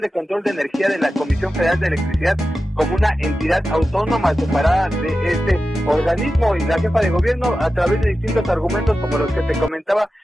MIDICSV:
0, 0, Header, 1, 5, 480
1, 0, Start_track
1, 0, Key_signature, 5, "minor"
1, 0, Tempo, 420168
1, 1491, Time_signature, 4, 2, 24, 8
1, 11060, End_track
2, 0, Start_track
2, 0, Title_t, "Horn section"
2, 0, Program_c, 0, 61
2, 5336, Note_on_c, 0, 68, 94
2, 5339, Note_on_c, 0, 63, 70
2, 5599, Note_off_c, 0, 68, 0
2, 5601, Note_off_c, 0, 63, 0
2, 5618, Note_on_c, 0, 71, 99
2, 5633, Note_on_c, 0, 68, 73
2, 5747, Note_off_c, 0, 71, 0
2, 5751, Note_on_c, 0, 73, 69
2, 5754, Note_off_c, 0, 68, 0
2, 5814, Note_off_c, 0, 73, 0
2, 5817, Note_on_c, 0, 71, 101
2, 5822, Note_on_c, 0, 68, 75
2, 6293, Note_off_c, 0, 68, 0
2, 6294, Note_off_c, 0, 71, 0
2, 6307, Note_on_c, 0, 68, 94
2, 6314, Note_on_c, 0, 63, 76
2, 6746, Note_off_c, 0, 68, 0
2, 6750, Note_off_c, 0, 63, 0
2, 6801, Note_on_c, 0, 66, 87
2, 6806, Note_on_c, 0, 63, 68
2, 6923, Note_off_c, 0, 66, 0
2, 6926, Note_off_c, 0, 63, 0
2, 7089, Note_on_c, 0, 64, 84
2, 7100, Note_on_c, 0, 61, 68
2, 7987, Note_off_c, 0, 64, 0
2, 7992, Note_off_c, 0, 61, 0
2, 9953, Note_on_c, 0, 61, 83
2, 9965, Note_on_c, 0, 58, 73
2, 10126, Note_off_c, 0, 61, 0
2, 10132, Note_off_c, 0, 58, 0
2, 10142, Note_on_c, 0, 66, 107
2, 10152, Note_on_c, 0, 61, 87
2, 10615, Note_off_c, 0, 66, 0
2, 10620, Note_off_c, 0, 61, 0
2, 10622, Note_on_c, 0, 64, 94
2, 10633, Note_on_c, 0, 61, 75
2, 11060, Note_off_c, 0, 61, 0
2, 11060, Note_off_c, 0, 64, 0
2, 11060, End_track
3, 0, Start_track
3, 0, Title_t, "Hollow-body jazz guitar"
3, 0, Program_c, 1, 26
3, 1767, Note_on_c, 1, 56, 84
3, 1777, Note_on_c, 1, 59, 93
3, 1781, Note_on_c, 1, 63, 98
3, 1786, Note_on_c, 1, 68, 92
3, 1920, Note_off_c, 1, 56, 0
3, 1925, Note_off_c, 1, 59, 0
3, 1928, Note_off_c, 1, 63, 0
3, 1930, Note_off_c, 1, 68, 0
3, 2248, Note_on_c, 1, 56, 73
3, 2254, Note_on_c, 1, 59, 83
3, 2262, Note_on_c, 1, 63, 71
3, 2264, Note_on_c, 1, 68, 82
3, 2401, Note_off_c, 1, 56, 0
3, 2404, Note_off_c, 1, 59, 0
3, 2408, Note_off_c, 1, 63, 0
3, 2409, Note_off_c, 1, 68, 0
3, 2727, Note_on_c, 1, 56, 80
3, 2730, Note_on_c, 1, 59, 84
3, 2740, Note_on_c, 1, 63, 91
3, 2742, Note_on_c, 1, 68, 87
3, 2880, Note_off_c, 1, 56, 0
3, 2882, Note_off_c, 1, 59, 0
3, 2887, Note_off_c, 1, 63, 0
3, 2888, Note_off_c, 1, 68, 0
3, 3208, Note_on_c, 1, 56, 82
3, 3217, Note_on_c, 1, 59, 88
3, 3223, Note_on_c, 1, 63, 96
3, 3226, Note_on_c, 1, 68, 98
3, 3361, Note_off_c, 1, 56, 0
3, 3366, Note_off_c, 1, 59, 0
3, 3368, Note_off_c, 1, 63, 0
3, 3370, Note_off_c, 1, 68, 0
3, 3688, Note_on_c, 1, 56, 86
3, 3692, Note_on_c, 1, 61, 85
3, 3699, Note_on_c, 1, 64, 94
3, 3708, Note_on_c, 1, 68, 91
3, 3841, Note_off_c, 1, 56, 0
3, 3843, Note_off_c, 1, 61, 0
3, 3846, Note_off_c, 1, 64, 0
3, 3851, Note_off_c, 1, 68, 0
3, 4165, Note_on_c, 1, 56, 83
3, 4169, Note_on_c, 1, 61, 80
3, 4177, Note_on_c, 1, 64, 85
3, 4185, Note_on_c, 1, 68, 84
3, 4319, Note_off_c, 1, 56, 0
3, 4322, Note_off_c, 1, 61, 0
3, 4325, Note_off_c, 1, 64, 0
3, 4329, Note_off_c, 1, 68, 0
3, 4647, Note_on_c, 1, 56, 85
3, 4652, Note_on_c, 1, 61, 88
3, 4653, Note_on_c, 1, 64, 96
3, 4667, Note_on_c, 1, 68, 92
3, 4800, Note_off_c, 1, 56, 0
3, 4803, Note_off_c, 1, 61, 0
3, 4803, Note_off_c, 1, 64, 0
3, 4811, Note_off_c, 1, 68, 0
3, 5122, Note_on_c, 1, 56, 75
3, 5130, Note_on_c, 1, 61, 85
3, 5138, Note_on_c, 1, 64, 84
3, 5146, Note_on_c, 1, 68, 92
3, 5278, Note_off_c, 1, 56, 0
3, 5282, Note_off_c, 1, 61, 0
3, 5286, Note_off_c, 1, 64, 0
3, 5290, Note_off_c, 1, 68, 0
3, 5611, Note_on_c, 1, 56, 80
3, 5614, Note_on_c, 1, 59, 85
3, 5624, Note_on_c, 1, 63, 82
3, 5632, Note_on_c, 1, 68, 86
3, 5763, Note_off_c, 1, 56, 0
3, 5764, Note_off_c, 1, 59, 0
3, 5769, Note_off_c, 1, 63, 0
3, 5773, Note_off_c, 1, 68, 0
3, 6085, Note_on_c, 1, 56, 75
3, 6092, Note_on_c, 1, 59, 82
3, 6096, Note_on_c, 1, 63, 84
3, 6102, Note_on_c, 1, 68, 87
3, 6240, Note_off_c, 1, 56, 0
3, 6243, Note_off_c, 1, 59, 0
3, 6245, Note_off_c, 1, 63, 0
3, 6248, Note_off_c, 1, 68, 0
3, 6564, Note_on_c, 1, 56, 88
3, 6575, Note_on_c, 1, 59, 83
3, 6578, Note_on_c, 1, 63, 85
3, 6587, Note_on_c, 1, 68, 82
3, 6719, Note_off_c, 1, 56, 0
3, 6725, Note_off_c, 1, 59, 0
3, 6726, Note_off_c, 1, 63, 0
3, 6731, Note_off_c, 1, 68, 0
3, 7052, Note_on_c, 1, 56, 76
3, 7058, Note_on_c, 1, 59, 77
3, 7069, Note_on_c, 1, 63, 85
3, 7074, Note_on_c, 1, 68, 89
3, 7203, Note_off_c, 1, 56, 0
3, 7206, Note_off_c, 1, 59, 0
3, 7212, Note_off_c, 1, 63, 0
3, 7214, Note_off_c, 1, 68, 0
3, 7540, Note_on_c, 1, 56, 78
3, 7541, Note_on_c, 1, 61, 80
3, 7553, Note_on_c, 1, 64, 78
3, 7556, Note_on_c, 1, 68, 88
3, 7687, Note_off_c, 1, 56, 0
3, 7688, Note_off_c, 1, 61, 0
3, 7694, Note_off_c, 1, 64, 0
3, 7695, Note_off_c, 1, 68, 0
3, 8022, Note_on_c, 1, 56, 74
3, 8030, Note_on_c, 1, 61, 70
3, 8036, Note_on_c, 1, 64, 74
3, 8040, Note_on_c, 1, 68, 83
3, 8168, Note_off_c, 1, 56, 0
3, 8172, Note_off_c, 1, 61, 0
3, 8175, Note_off_c, 1, 64, 0
3, 8177, Note_off_c, 1, 68, 0
3, 8498, Note_on_c, 1, 56, 84
3, 8505, Note_on_c, 1, 61, 85
3, 8511, Note_on_c, 1, 64, 93
3, 8513, Note_on_c, 1, 68, 87
3, 8646, Note_off_c, 1, 56, 0
3, 8649, Note_off_c, 1, 61, 0
3, 8652, Note_off_c, 1, 64, 0
3, 8654, Note_off_c, 1, 68, 0
3, 8981, Note_on_c, 1, 56, 81
3, 8988, Note_on_c, 1, 61, 91
3, 8991, Note_on_c, 1, 64, 99
3, 8998, Note_on_c, 1, 68, 106
3, 9127, Note_off_c, 1, 56, 0
3, 9131, Note_off_c, 1, 61, 0
3, 9132, Note_off_c, 1, 64, 0
3, 9136, Note_off_c, 1, 68, 0
3, 9452, Note_on_c, 1, 58, 87
3, 9463, Note_on_c, 1, 61, 92
3, 9470, Note_on_c, 1, 64, 97
3, 9478, Note_on_c, 1, 70, 97
3, 9603, Note_off_c, 1, 58, 0
3, 9608, Note_off_c, 1, 61, 0
3, 9611, Note_off_c, 1, 64, 0
3, 9616, Note_off_c, 1, 70, 0
3, 9926, Note_on_c, 1, 58, 75
3, 9934, Note_on_c, 1, 61, 79
3, 9941, Note_on_c, 1, 64, 86
3, 9945, Note_on_c, 1, 70, 89
3, 10079, Note_off_c, 1, 58, 0
3, 10083, Note_off_c, 1, 61, 0
3, 10087, Note_off_c, 1, 64, 0
3, 10089, Note_off_c, 1, 70, 0
3, 10408, Note_on_c, 1, 58, 78
3, 10412, Note_on_c, 1, 61, 82
3, 10419, Note_on_c, 1, 64, 84
3, 10425, Note_on_c, 1, 70, 85
3, 10560, Note_off_c, 1, 58, 0
3, 10562, Note_off_c, 1, 61, 0
3, 10566, Note_off_c, 1, 64, 0
3, 10568, Note_off_c, 1, 70, 0
3, 10899, Note_on_c, 1, 58, 85
3, 10907, Note_on_c, 1, 61, 93
3, 10910, Note_on_c, 1, 64, 88
3, 10919, Note_on_c, 1, 70, 92
3, 11045, Note_off_c, 1, 58, 0
3, 11049, Note_off_c, 1, 61, 0
3, 11051, Note_off_c, 1, 64, 0
3, 11055, Note_off_c, 1, 70, 0
3, 11060, End_track
4, 0, Start_track
4, 0, Title_t, "Fingered electric bass"
4, 0, Program_c, 2, 33
4, 1484, Note_on_c, 2, 32, 98
4, 1895, Note_off_c, 2, 32, 0
4, 1974, Note_on_c, 2, 39, 86
4, 2381, Note_off_c, 2, 39, 0
4, 2444, Note_on_c, 2, 39, 92
4, 2855, Note_off_c, 2, 39, 0
4, 2927, Note_on_c, 2, 32, 91
4, 3337, Note_off_c, 2, 32, 0
4, 3409, Note_on_c, 2, 37, 110
4, 3818, Note_off_c, 2, 37, 0
4, 3890, Note_on_c, 2, 32, 86
4, 4298, Note_off_c, 2, 32, 0
4, 4370, Note_on_c, 2, 34, 90
4, 4779, Note_off_c, 2, 34, 0
4, 4847, Note_on_c, 2, 39, 92
4, 5257, Note_off_c, 2, 39, 0
4, 5327, Note_on_c, 2, 32, 92
4, 5737, Note_off_c, 2, 32, 0
4, 5804, Note_on_c, 2, 30, 85
4, 6050, Note_off_c, 2, 30, 0
4, 6094, Note_on_c, 2, 32, 86
4, 6261, Note_off_c, 2, 32, 0
4, 6289, Note_on_c, 2, 34, 89
4, 6698, Note_off_c, 2, 34, 0
4, 6763, Note_on_c, 2, 32, 88
4, 7175, Note_off_c, 2, 32, 0
4, 7255, Note_on_c, 2, 37, 104
4, 7662, Note_off_c, 2, 37, 0
4, 7733, Note_on_c, 2, 40, 84
4, 7975, Note_off_c, 2, 40, 0
4, 8018, Note_on_c, 2, 39, 95
4, 8183, Note_off_c, 2, 39, 0
4, 8210, Note_on_c, 2, 37, 84
4, 8619, Note_off_c, 2, 37, 0
4, 8685, Note_on_c, 2, 34, 102
4, 8930, Note_off_c, 2, 34, 0
4, 8978, Note_on_c, 2, 35, 87
4, 9143, Note_off_c, 2, 35, 0
4, 9178, Note_on_c, 2, 34, 101
4, 9583, Note_off_c, 2, 34, 0
4, 9657, Note_on_c, 2, 32, 88
4, 10062, Note_off_c, 2, 32, 0
4, 10134, Note_on_c, 2, 34, 95
4, 10540, Note_off_c, 2, 34, 0
4, 10612, Note_on_c, 2, 37, 99
4, 10902, Note_off_c, 2, 37, 0
4, 10902, Note_on_c, 2, 34, 83
4, 11060, Note_off_c, 2, 34, 0
4, 11060, End_track
5, 0, Start_track
5, 0, Title_t, "Drums"
5, 527, Note_on_c, 9, 38, 55
5, 641, Note_off_c, 9, 38, 0
5, 848, Note_on_c, 9, 38, 83
5, 962, Note_off_c, 9, 38, 0
5, 1006, Note_on_c, 9, 38, 69
5, 1120, Note_off_c, 9, 38, 0
5, 1163, Note_on_c, 9, 38, 95
5, 1278, Note_off_c, 9, 38, 0
5, 1323, Note_on_c, 9, 38, 98
5, 1438, Note_off_c, 9, 38, 0
5, 1482, Note_on_c, 9, 49, 84
5, 1485, Note_on_c, 9, 36, 106
5, 1596, Note_off_c, 9, 49, 0
5, 1599, Note_off_c, 9, 36, 0
5, 1766, Note_on_c, 9, 42, 87
5, 1880, Note_off_c, 9, 42, 0
5, 1966, Note_on_c, 9, 37, 99
5, 2080, Note_off_c, 9, 37, 0
5, 2247, Note_on_c, 9, 42, 90
5, 2362, Note_off_c, 9, 42, 0
5, 2445, Note_on_c, 9, 36, 106
5, 2559, Note_off_c, 9, 36, 0
5, 2729, Note_on_c, 9, 42, 101
5, 2844, Note_off_c, 9, 42, 0
5, 2916, Note_on_c, 9, 37, 106
5, 3030, Note_off_c, 9, 37, 0
5, 3211, Note_on_c, 9, 42, 88
5, 3325, Note_off_c, 9, 42, 0
5, 3407, Note_on_c, 9, 36, 99
5, 3521, Note_off_c, 9, 36, 0
5, 3693, Note_on_c, 9, 42, 90
5, 3807, Note_off_c, 9, 42, 0
5, 3891, Note_on_c, 9, 37, 102
5, 4005, Note_off_c, 9, 37, 0
5, 4171, Note_on_c, 9, 42, 89
5, 4174, Note_on_c, 9, 37, 62
5, 4286, Note_off_c, 9, 42, 0
5, 4288, Note_off_c, 9, 37, 0
5, 4367, Note_on_c, 9, 36, 111
5, 4367, Note_on_c, 9, 38, 58
5, 4481, Note_off_c, 9, 36, 0
5, 4482, Note_off_c, 9, 38, 0
5, 4687, Note_on_c, 9, 38, 81
5, 4801, Note_off_c, 9, 38, 0
5, 4847, Note_on_c, 9, 38, 68
5, 4961, Note_off_c, 9, 38, 0
5, 5009, Note_on_c, 9, 38, 91
5, 5123, Note_off_c, 9, 38, 0
5, 5168, Note_on_c, 9, 38, 93
5, 5282, Note_off_c, 9, 38, 0
5, 5328, Note_on_c, 9, 36, 95
5, 5442, Note_off_c, 9, 36, 0
5, 5614, Note_on_c, 9, 42, 87
5, 5729, Note_off_c, 9, 42, 0
5, 5809, Note_on_c, 9, 37, 95
5, 5923, Note_off_c, 9, 37, 0
5, 6095, Note_on_c, 9, 42, 88
5, 6210, Note_off_c, 9, 42, 0
5, 6291, Note_on_c, 9, 36, 112
5, 6405, Note_off_c, 9, 36, 0
5, 6572, Note_on_c, 9, 42, 97
5, 6686, Note_off_c, 9, 42, 0
5, 6766, Note_on_c, 9, 37, 100
5, 6880, Note_off_c, 9, 37, 0
5, 7058, Note_on_c, 9, 42, 86
5, 7160, Note_on_c, 9, 37, 65
5, 7172, Note_off_c, 9, 42, 0
5, 7254, Note_on_c, 9, 36, 96
5, 7275, Note_off_c, 9, 37, 0
5, 7368, Note_off_c, 9, 36, 0
5, 7538, Note_on_c, 9, 42, 88
5, 7652, Note_off_c, 9, 42, 0
5, 7740, Note_on_c, 9, 37, 105
5, 7855, Note_off_c, 9, 37, 0
5, 8022, Note_on_c, 9, 42, 89
5, 8024, Note_on_c, 9, 37, 60
5, 8136, Note_off_c, 9, 42, 0
5, 8139, Note_off_c, 9, 37, 0
5, 8213, Note_on_c, 9, 36, 106
5, 8328, Note_off_c, 9, 36, 0
5, 8498, Note_on_c, 9, 42, 97
5, 8612, Note_off_c, 9, 42, 0
5, 8689, Note_on_c, 9, 37, 96
5, 8803, Note_off_c, 9, 37, 0
5, 8982, Note_on_c, 9, 42, 86
5, 9097, Note_off_c, 9, 42, 0
5, 9174, Note_on_c, 9, 36, 94
5, 9288, Note_off_c, 9, 36, 0
5, 9457, Note_on_c, 9, 42, 90
5, 9571, Note_off_c, 9, 42, 0
5, 9653, Note_on_c, 9, 37, 100
5, 9767, Note_off_c, 9, 37, 0
5, 9937, Note_on_c, 9, 42, 87
5, 10051, Note_off_c, 9, 42, 0
5, 10133, Note_on_c, 9, 36, 111
5, 10247, Note_off_c, 9, 36, 0
5, 10414, Note_on_c, 9, 42, 99
5, 10528, Note_off_c, 9, 42, 0
5, 10605, Note_on_c, 9, 37, 101
5, 10719, Note_off_c, 9, 37, 0
5, 10897, Note_on_c, 9, 42, 86
5, 10990, Note_on_c, 9, 37, 62
5, 11011, Note_off_c, 9, 42, 0
5, 11060, Note_off_c, 9, 37, 0
5, 11060, End_track
0, 0, End_of_file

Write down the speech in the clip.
de Control de Energía de la Comisión Federal de Electricidad como una entidad autónoma separada de este organismo y la jefa de gobierno a través de distintos argumentos como los que te comentaba